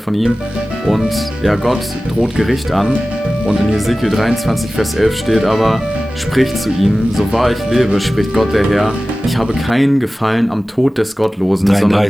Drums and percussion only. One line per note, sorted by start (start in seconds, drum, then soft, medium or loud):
0.25 cowbell loud
0.25 high conga soft
0.25 long guiro medium
0.55 high conga medium
0.55 short guiro medium
0.70 high conga medium
0.70 short guiro medium
0.85 cowbell medium
0.85 high conga soft
0.85 low conga medium
0.85 long guiro medium
1.00 high conga medium
1.15 high conga medium
1.15 short guiro medium
1.30 short guiro medium
1.45 cowbell loud
1.45 high conga soft
1.45 low conga medium
1.45 long guiro medium
1.75 high conga medium
1.75 short guiro medium
1.90 short guiro medium
2.05 cowbell medium
2.05 high conga soft
2.05 low conga medium
2.05 long guiro medium
2.35 high conga medium
2.35 low conga medium
2.35 short guiro medium
2.51 short guiro medium
2.65 cowbell medium
2.65 high conga soft
2.65 long guiro medium
2.95 high conga medium
2.95 short guiro medium
3.10 high conga medium
3.10 short guiro medium
3.25 cowbell medium
3.25 high conga soft
3.25 low conga medium
3.25 long guiro medium
3.40 high conga medium
3.55 high conga medium
3.55 low timbale medium
3.55 short guiro medium
3.70 short guiro medium
3.85 cowbell medium
3.85 long guiro medium
4.14 high conga medium
4.14 short guiro medium
4.29 high conga medium
4.29 short guiro medium
4.44 cowbell medium
4.44 high conga soft
4.44 low conga medium
4.44 long guiro medium
4.59 high conga medium
4.74 high conga medium
4.74 low timbale medium
4.74 short guiro medium
4.90 short guiro medium
5.04 cowbell loud
5.04 high conga soft
5.04 long guiro medium
5.34 high conga medium
5.34 short guiro medium
5.50 short guiro medium
5.65 cowbell medium
5.65 high conga soft
5.65 low conga medium
5.65 long guiro medium
5.94 high conga medium
5.94 low timbale medium
5.94 short guiro medium
6.09 short guiro medium
6.24 cowbell medium
6.24 high conga soft
6.24 low conga medium
6.24 long guiro medium
6.54 high conga medium
6.54 short guiro medium
6.69 short guiro medium
6.84 cowbell medium
6.84 high conga soft
6.84 low conga medium
6.84 long guiro medium
7.00 high conga medium
7.14 high conga medium
7.14 low conga medium
7.14 low timbale medium
7.14 short guiro medium
7.30 short guiro medium
7.44 cowbell medium
7.44 high conga soft
7.44 long guiro medium
7.74 high conga medium
7.74 short guiro medium
7.89 short guiro medium
8.04 cowbell medium
8.04 high conga soft
8.04 low conga medium
8.04 long guiro medium
8.20 high conga medium
8.34 high conga medium
8.34 low timbale medium
8.34 short guiro medium
8.49 short guiro medium
8.64 cowbell loud
8.64 high conga soft
8.64 low conga medium
8.64 high timbale medium
8.64 long guiro medium
8.79 high timbale medium
8.94 high conga medium
8.94 short guiro medium
9.09 high timbale medium
9.09 short guiro medium
9.24 cowbell medium
9.24 high conga soft
9.24 low conga medium
9.24 low timbale medium
9.24 long guiro medium
9.54 high conga medium
9.54 low conga medium
9.54 short guiro medium